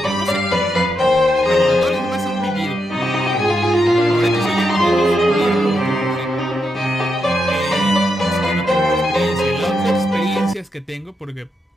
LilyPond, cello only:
\new Staff \with { instrumentName = "Cello" } { \clef bass \time 2/4 \key c \minor \tempo 4 = 125 g,8 g,8 f,8 f,8 | ees,4 f,4 | g,4. r8 | c4 aes,4 |
bes,4 g,4 | f,4 g,4 | c4. r8 | c4 f,4 |
g,4 f,4 | ees,4 f,4 | g,4 g,4 | }